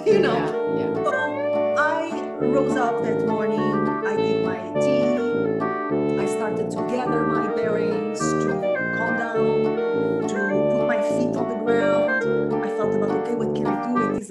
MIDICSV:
0, 0, Header, 1, 4, 480
1, 0, Start_track
1, 0, Tempo, 580833
1, 70, Time_signature, 2, 2, 24, 8
1, 5830, Tempo, 574163
1, 11789, End_track
2, 0, Start_track
2, 0, Title_t, "Clarinet"
2, 0, Program_c, 0, 71
2, 79, Note_on_c, 0, 69, 91
2, 411, Note_off_c, 0, 69, 0
2, 435, Note_on_c, 0, 70, 80
2, 770, Note_off_c, 0, 70, 0
2, 793, Note_on_c, 0, 69, 75
2, 905, Note_off_c, 0, 69, 0
2, 922, Note_on_c, 0, 72, 75
2, 1030, Note_off_c, 0, 72, 0
2, 1047, Note_on_c, 0, 74, 87
2, 1729, Note_off_c, 0, 74, 0
2, 1995, Note_on_c, 0, 69, 86
2, 2359, Note_on_c, 0, 70, 88
2, 2371, Note_off_c, 0, 69, 0
2, 2723, Note_on_c, 0, 69, 83
2, 2736, Note_off_c, 0, 70, 0
2, 2961, Note_on_c, 0, 66, 77
2, 2973, Note_off_c, 0, 69, 0
2, 3081, Note_on_c, 0, 67, 74
2, 3094, Note_off_c, 0, 66, 0
2, 3319, Note_off_c, 0, 67, 0
2, 3323, Note_on_c, 0, 69, 89
2, 3432, Note_off_c, 0, 69, 0
2, 3443, Note_on_c, 0, 69, 97
2, 3774, Note_off_c, 0, 69, 0
2, 3923, Note_on_c, 0, 74, 101
2, 4277, Note_on_c, 0, 70, 93
2, 4290, Note_off_c, 0, 74, 0
2, 4507, Note_on_c, 0, 69, 81
2, 4520, Note_off_c, 0, 70, 0
2, 4628, Note_off_c, 0, 69, 0
2, 4633, Note_on_c, 0, 67, 78
2, 4856, Note_off_c, 0, 67, 0
2, 4888, Note_on_c, 0, 69, 90
2, 5565, Note_off_c, 0, 69, 0
2, 5838, Note_on_c, 0, 67, 82
2, 6195, Note_on_c, 0, 70, 98
2, 6208, Note_off_c, 0, 67, 0
2, 6548, Note_on_c, 0, 69, 74
2, 6560, Note_off_c, 0, 70, 0
2, 6776, Note_off_c, 0, 69, 0
2, 6781, Note_on_c, 0, 67, 85
2, 7016, Note_on_c, 0, 72, 70
2, 7029, Note_off_c, 0, 67, 0
2, 7034, Note_off_c, 0, 72, 0
2, 7139, Note_on_c, 0, 74, 94
2, 7251, Note_on_c, 0, 72, 92
2, 7264, Note_off_c, 0, 74, 0
2, 7625, Note_off_c, 0, 72, 0
2, 7741, Note_on_c, 0, 69, 98
2, 8084, Note_off_c, 0, 69, 0
2, 8098, Note_on_c, 0, 70, 89
2, 8463, Note_on_c, 0, 69, 74
2, 8475, Note_off_c, 0, 70, 0
2, 8523, Note_off_c, 0, 69, 0
2, 8523, Note_on_c, 0, 69, 69
2, 8588, Note_on_c, 0, 72, 74
2, 8601, Note_off_c, 0, 69, 0
2, 8711, Note_on_c, 0, 74, 89
2, 8723, Note_off_c, 0, 72, 0
2, 9435, Note_off_c, 0, 74, 0
2, 9686, Note_on_c, 0, 70, 100
2, 9800, Note_on_c, 0, 74, 101
2, 9813, Note_off_c, 0, 70, 0
2, 10027, Note_off_c, 0, 74, 0
2, 10032, Note_on_c, 0, 72, 94
2, 10133, Note_off_c, 0, 72, 0
2, 10138, Note_on_c, 0, 70, 89
2, 10337, Note_off_c, 0, 70, 0
2, 10337, Note_on_c, 0, 70, 52
2, 10379, Note_on_c, 0, 69, 72
2, 10392, Note_off_c, 0, 70, 0
2, 11343, Note_off_c, 0, 69, 0
2, 11597, Note_on_c, 0, 67, 100
2, 11718, Note_on_c, 0, 69, 79
2, 11731, Note_off_c, 0, 67, 0
2, 11789, Note_off_c, 0, 69, 0
2, 11789, End_track
3, 0, Start_track
3, 0, Title_t, "Hammered dulcimer"
3, 0, Program_c, 1, 15
3, 295, Note_on_c, 1, 57, 54
3, 305, Note_on_c, 1, 62, 55
3, 312, Note_on_c, 1, 66, 58
3, 423, Note_off_c, 1, 57, 0
3, 429, Note_off_c, 1, 62, 0
3, 432, Note_off_c, 1, 66, 0
3, 783, Note_on_c, 1, 57, 57
3, 790, Note_on_c, 1, 62, 48
3, 797, Note_on_c, 1, 66, 63
3, 908, Note_off_c, 1, 57, 0
3, 912, Note_off_c, 1, 62, 0
3, 916, Note_off_c, 1, 66, 0
3, 1264, Note_on_c, 1, 57, 55
3, 1279, Note_on_c, 1, 62, 53
3, 1284, Note_on_c, 1, 66, 60
3, 1390, Note_off_c, 1, 57, 0
3, 1397, Note_off_c, 1, 62, 0
3, 1400, Note_off_c, 1, 66, 0
3, 1737, Note_on_c, 1, 57, 60
3, 1746, Note_on_c, 1, 62, 62
3, 1753, Note_on_c, 1, 66, 57
3, 1867, Note_off_c, 1, 57, 0
3, 1871, Note_off_c, 1, 62, 0
3, 1875, Note_off_c, 1, 66, 0
3, 2225, Note_on_c, 1, 57, 62
3, 2234, Note_on_c, 1, 62, 53
3, 2242, Note_on_c, 1, 66, 68
3, 2351, Note_off_c, 1, 57, 0
3, 2356, Note_off_c, 1, 62, 0
3, 2359, Note_off_c, 1, 66, 0
3, 2706, Note_on_c, 1, 57, 63
3, 2713, Note_on_c, 1, 62, 53
3, 2723, Note_on_c, 1, 69, 67
3, 2831, Note_off_c, 1, 57, 0
3, 2835, Note_off_c, 1, 62, 0
3, 2840, Note_off_c, 1, 69, 0
3, 3185, Note_on_c, 1, 57, 57
3, 3191, Note_on_c, 1, 62, 54
3, 3197, Note_on_c, 1, 69, 64
3, 3311, Note_off_c, 1, 57, 0
3, 3314, Note_off_c, 1, 62, 0
3, 3317, Note_off_c, 1, 69, 0
3, 3664, Note_on_c, 1, 57, 58
3, 3673, Note_on_c, 1, 62, 52
3, 3681, Note_on_c, 1, 69, 69
3, 3790, Note_off_c, 1, 57, 0
3, 3795, Note_off_c, 1, 62, 0
3, 3798, Note_off_c, 1, 69, 0
3, 4139, Note_on_c, 1, 57, 59
3, 4145, Note_on_c, 1, 62, 53
3, 4155, Note_on_c, 1, 66, 68
3, 4267, Note_off_c, 1, 57, 0
3, 4270, Note_off_c, 1, 62, 0
3, 4275, Note_off_c, 1, 66, 0
3, 4627, Note_on_c, 1, 57, 52
3, 4629, Note_on_c, 1, 62, 51
3, 4638, Note_on_c, 1, 66, 64
3, 4750, Note_off_c, 1, 57, 0
3, 4751, Note_off_c, 1, 62, 0
3, 4756, Note_off_c, 1, 66, 0
3, 5110, Note_on_c, 1, 57, 53
3, 5118, Note_on_c, 1, 62, 46
3, 5123, Note_on_c, 1, 66, 64
3, 5231, Note_off_c, 1, 57, 0
3, 5234, Note_off_c, 1, 62, 0
3, 5237, Note_off_c, 1, 66, 0
3, 5589, Note_on_c, 1, 57, 62
3, 5601, Note_on_c, 1, 62, 63
3, 5603, Note_on_c, 1, 66, 73
3, 5709, Note_off_c, 1, 57, 0
3, 5715, Note_off_c, 1, 62, 0
3, 5716, Note_off_c, 1, 66, 0
3, 6075, Note_on_c, 1, 58, 63
3, 6080, Note_on_c, 1, 63, 54
3, 6089, Note_on_c, 1, 67, 63
3, 6193, Note_off_c, 1, 58, 0
3, 6196, Note_off_c, 1, 63, 0
3, 6200, Note_off_c, 1, 67, 0
3, 6548, Note_on_c, 1, 58, 55
3, 6553, Note_on_c, 1, 63, 51
3, 6564, Note_on_c, 1, 70, 57
3, 6671, Note_off_c, 1, 58, 0
3, 6673, Note_off_c, 1, 63, 0
3, 6679, Note_off_c, 1, 70, 0
3, 7028, Note_on_c, 1, 58, 57
3, 7036, Note_on_c, 1, 63, 47
3, 7047, Note_on_c, 1, 67, 64
3, 7152, Note_off_c, 1, 58, 0
3, 7156, Note_off_c, 1, 63, 0
3, 7162, Note_off_c, 1, 67, 0
3, 7507, Note_on_c, 1, 58, 58
3, 7516, Note_on_c, 1, 63, 51
3, 7523, Note_on_c, 1, 67, 64
3, 7633, Note_off_c, 1, 58, 0
3, 7637, Note_off_c, 1, 63, 0
3, 7641, Note_off_c, 1, 67, 0
3, 7988, Note_on_c, 1, 57, 60
3, 7995, Note_on_c, 1, 62, 55
3, 8005, Note_on_c, 1, 66, 65
3, 8114, Note_off_c, 1, 57, 0
3, 8117, Note_off_c, 1, 62, 0
3, 8122, Note_off_c, 1, 66, 0
3, 8476, Note_on_c, 1, 57, 52
3, 8479, Note_on_c, 1, 62, 53
3, 8494, Note_on_c, 1, 66, 67
3, 8597, Note_off_c, 1, 57, 0
3, 8599, Note_off_c, 1, 62, 0
3, 8606, Note_off_c, 1, 66, 0
3, 8947, Note_on_c, 1, 57, 54
3, 8962, Note_on_c, 1, 62, 50
3, 8966, Note_on_c, 1, 69, 60
3, 9073, Note_off_c, 1, 57, 0
3, 9080, Note_off_c, 1, 62, 0
3, 9082, Note_off_c, 1, 69, 0
3, 9431, Note_on_c, 1, 57, 68
3, 9441, Note_on_c, 1, 62, 55
3, 9445, Note_on_c, 1, 66, 67
3, 9555, Note_off_c, 1, 57, 0
3, 9560, Note_off_c, 1, 62, 0
3, 9561, Note_off_c, 1, 66, 0
3, 9904, Note_on_c, 1, 58, 52
3, 9912, Note_on_c, 1, 62, 51
3, 9920, Note_on_c, 1, 67, 66
3, 10031, Note_off_c, 1, 58, 0
3, 10035, Note_off_c, 1, 62, 0
3, 10039, Note_off_c, 1, 67, 0
3, 10387, Note_on_c, 1, 58, 60
3, 10398, Note_on_c, 1, 62, 47
3, 10404, Note_on_c, 1, 67, 63
3, 10511, Note_off_c, 1, 58, 0
3, 10517, Note_off_c, 1, 62, 0
3, 10520, Note_off_c, 1, 67, 0
3, 10868, Note_on_c, 1, 58, 63
3, 10878, Note_on_c, 1, 62, 58
3, 10883, Note_on_c, 1, 66, 69
3, 10990, Note_off_c, 1, 58, 0
3, 10995, Note_off_c, 1, 62, 0
3, 10998, Note_off_c, 1, 66, 0
3, 11345, Note_on_c, 1, 58, 74
3, 11352, Note_on_c, 1, 62, 61
3, 11367, Note_on_c, 1, 67, 77
3, 11468, Note_off_c, 1, 58, 0
3, 11471, Note_off_c, 1, 62, 0
3, 11478, Note_off_c, 1, 67, 0
3, 11789, End_track
4, 0, Start_track
4, 0, Title_t, "Tuba"
4, 0, Program_c, 2, 58
4, 70, Note_on_c, 2, 38, 84
4, 359, Note_off_c, 2, 38, 0
4, 553, Note_on_c, 2, 33, 70
4, 842, Note_off_c, 2, 33, 0
4, 1983, Note_on_c, 2, 38, 87
4, 2275, Note_off_c, 2, 38, 0
4, 2471, Note_on_c, 2, 33, 75
4, 2761, Note_off_c, 2, 33, 0
4, 2947, Note_on_c, 2, 38, 90
4, 3238, Note_off_c, 2, 38, 0
4, 3432, Note_on_c, 2, 33, 80
4, 3721, Note_off_c, 2, 33, 0
4, 3920, Note_on_c, 2, 38, 82
4, 4206, Note_off_c, 2, 38, 0
4, 4399, Note_on_c, 2, 33, 81
4, 4685, Note_off_c, 2, 33, 0
4, 4877, Note_on_c, 2, 38, 94
4, 5163, Note_off_c, 2, 38, 0
4, 5351, Note_on_c, 2, 34, 80
4, 5638, Note_off_c, 2, 34, 0
4, 5827, Note_on_c, 2, 39, 86
4, 6118, Note_off_c, 2, 39, 0
4, 6303, Note_on_c, 2, 34, 78
4, 6595, Note_off_c, 2, 34, 0
4, 6791, Note_on_c, 2, 39, 99
4, 7081, Note_off_c, 2, 39, 0
4, 7280, Note_on_c, 2, 34, 68
4, 7568, Note_off_c, 2, 34, 0
4, 7759, Note_on_c, 2, 38, 84
4, 8047, Note_off_c, 2, 38, 0
4, 8239, Note_on_c, 2, 33, 76
4, 8527, Note_off_c, 2, 33, 0
4, 8721, Note_on_c, 2, 38, 86
4, 9009, Note_off_c, 2, 38, 0
4, 9205, Note_on_c, 2, 33, 79
4, 9491, Note_off_c, 2, 33, 0
4, 9681, Note_on_c, 2, 31, 80
4, 9967, Note_off_c, 2, 31, 0
4, 10164, Note_on_c, 2, 38, 80
4, 10449, Note_off_c, 2, 38, 0
4, 10648, Note_on_c, 2, 31, 92
4, 10931, Note_off_c, 2, 31, 0
4, 11117, Note_on_c, 2, 38, 84
4, 11402, Note_off_c, 2, 38, 0
4, 11596, Note_on_c, 2, 31, 92
4, 11789, Note_off_c, 2, 31, 0
4, 11789, End_track
0, 0, End_of_file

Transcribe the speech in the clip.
You know. Yeah. yeah. So I rose up that morning, I did my tea, I started to gather my bearings, to calm down, to put my feet on the ground. I thought about, okay, what can I do? It is